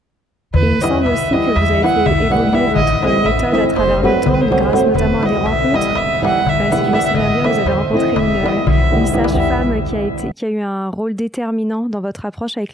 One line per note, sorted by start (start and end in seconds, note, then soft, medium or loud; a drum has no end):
0.54 0.71 E2 medium
0.54 0.83 B4 medium
0.54 darbuka dum medium
0.82 0.98 E3 soft
0.82 0.98 G3 soft
0.82 0.98 B3 soft
0.82 0.99 E4 medium
0.82 1.03 D#5 medium
0.82 darbuka tek medium
1.03 1.22 B1 medium
1.03 1.34 E5 medium
1.03 darbuka tek medium
1.20 darbuka tek soft
1.31 1.48 E3 medium
1.31 1.48 G3 medium
1.31 1.48 B3 soft
1.31 1.48 E4 medium
1.31 1.57 D#5 medium
1.31 darbuka tek soft
1.45 darbuka tek soft
1.56 1.86 E2 medium
1.56 1.84 E5 loud
1.56 darbuka tek medium
1.81 1.98 E3 medium
1.81 1.99 G3 soft
1.81 1.99 B3 medium
1.81 1.99 E4 medium
1.81 2.07 F#5 medium
1.81 darbuka tek medium
2.06 2.47 B1 medium
2.06 2.33 E5 medium
2.06 darbuka dum medium
2.30 2.46 E3 medium
2.30 2.46 G3 medium
2.30 2.46 B3 medium
2.30 2.47 E4 medium
2.30 2.56 F#5 medium
2.30 darbuka tek medium
2.52 2.67 E3 medium
2.52 2.67 G3 medium
2.52 2.68 B3 medium
2.52 2.68 E4 medium
2.52 2.75 E5 medium
2.52 darbuka tek medium
2.76 2.92 A1 medium
2.76 3.02 D#5 loud
2.76 darbuka dum medium
3.00 3.17 E3 medium
3.00 3.17 A3 soft
3.00 3.17 C4 soft
3.00 3.18 E4 medium
3.00 darbuka tek medium
3.05 3.27 D#5 medium
3.25 3.42 A1 medium
3.25 3.52 E5 medium
3.25 darbuka tek medium
3.51 3.68 E3 medium
3.51 3.68 A3 soft
3.51 3.68 C4 soft
3.51 3.68 E4 medium
3.51 3.63 E5 medium
3.51 darbuka tek medium
3.65 darbuka tek soft
3.75 4.06 F#1 medium
3.75 4.02 C5 loud
3.75 darbuka tek medium
4.01 4.18 F#3 medium
4.01 4.18 A3 medium
4.01 4.18 C4 medium
4.01 4.19 F#4 medium
4.01 darbuka tek medium
4.06 4.30 B4 medium
4.26 4.67 C2 medium
4.26 4.35 C5 medium
4.26 darbuka dum medium
4.34 4.43 B4 medium
4.41 4.79 C5 medium
4.41 darbuka tek soft
4.50 4.65 F#3 medium
4.50 4.66 A3 medium
4.50 4.66 C4 medium
4.50 4.66 F#4 medium
4.50 darbuka tek medium
4.72 4.87 F#3 medium
4.72 4.88 A3 medium
4.72 4.88 C4 medium
4.72 4.88 F#4 medium
4.72 darbuka tek medium
4.94 5.11 E1 medium
4.94 5.27 B4 medium
4.94 darbuka dum medium
5.21 5.37 E3 soft
5.21 5.37 G3 soft
5.21 5.38 B3 medium
5.21 5.38 E4 soft
5.21 darbuka tek medium
5.26 5.47 D#5 medium
5.45 5.62 B1 medium
5.45 5.77 E5 medium
5.45 darbuka tek medium
5.61 darbuka tek soft
5.72 5.88 E3 medium
5.72 5.88 G3 medium
5.72 5.88 B3 soft
5.72 5.89 E4 medium
5.72 5.99 D#5 medium
5.72 darbuka tek medium
5.86 darbuka tek soft
5.95 6.26 E1 medium
5.95 6.24 E5 loud
5.95 darbuka tek medium
6.22 6.38 E3 medium
6.22 6.38 G3 medium
6.22 6.39 B3 medium
6.22 6.39 E4 medium
6.22 6.50 F#5 medium
6.22 darbuka tek medium
6.46 6.87 B1 medium
6.46 6.73 E5 medium
6.46 darbuka dum medium
6.60 darbuka tek soft
6.70 6.86 E3 medium
6.70 6.86 G3 medium
6.70 6.87 B3 medium
6.70 6.87 E4 medium
6.70 6.96 F#5 medium
6.70 darbuka tek soft
6.92 7.08 E3 medium
6.92 7.08 G3 soft
6.92 7.08 B3 soft
6.92 7.09 E4 medium
6.92 6.99 E5 medium
6.92 darbuka tek medium
6.98 7.07 F#5 medium
7.06 7.16 E5 medium
7.14 7.32 A1 medium
7.14 7.47 D#5 medium
7.14 darbuka dum medium
7.29 darbuka tek soft
7.43 7.58 E3 soft
7.43 7.59 A3 soft
7.43 7.59 C4 soft
7.43 7.59 E4 medium
7.43 7.69 E5 medium
7.43 darbuka tek medium
7.54 darbuka tek soft
7.65 7.82 E2 medium
7.65 7.95 C5 medium
7.65 darbuka tek medium
7.81 darbuka tek soft
7.92 8.09 E3 medium
7.92 8.09 A3 soft
7.92 8.09 C4 medium
7.92 8.09 E4 medium
7.92 8.20 D#5 medium
8.05 darbuka tek soft
8.15 8.46 E1 medium
8.15 8.49 E5 medium
8.15 darbuka tek medium
8.15 darbuka dum medium
8.31 darbuka tek soft
8.42 8.59 E3 medium
8.42 8.59 G3 medium
8.42 8.60 B3 medium
8.42 8.60 E4 medium
8.42 darbuka tek medium
8.48 8.69 D#5 medium
8.57 darbuka tek soft
8.67 9.08 B1 medium
8.67 darbuka dum medium
8.71 9.18 E5 medium
8.81 darbuka dum soft
8.91 9.07 E3 medium
8.91 9.07 G3 medium
8.91 9.07 B3 medium
8.91 9.07 E4 medium
8.91 darbuka dum soft
9.04 darbuka dum medium
9.12 9.28 E3 medium
9.12 9.28 G3 soft
9.12 9.29 B3 medium
9.12 9.29 E4 medium
9.12 darbuka tek medium
9.24 darbuka tek medium
9.33 9.62 E2 medium
9.33 9.61 E3 medium
9.33 9.61 G3 medium
9.33 9.61 B3 medium
9.33 9.61 E4 medium
9.33 darbuka dum medium
9.37 9.63 E5 medium